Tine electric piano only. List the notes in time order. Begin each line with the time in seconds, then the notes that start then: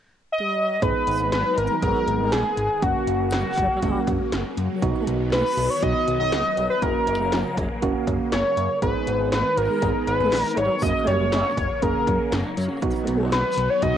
0.82 B3 D#4 G#4
1.82 B3 D#4 G#4
2.82 A#3 C#4 F#4
3.82 A#3 C#4 F#4
4.82 B3 D#4 F#4
5.82 B3 D#4 F#4
6.82 A#3 C#4 F#4
7.82 A#3 C#4 F#4
8.82 B3 D#4 G#4
9.82 B3 D#4 G#4
10.82 A#3 C#4 F#4
11.82 A#3 C#4 G#4
12.82 B3 D#4 F#4
13.82 B3 D#4 F#4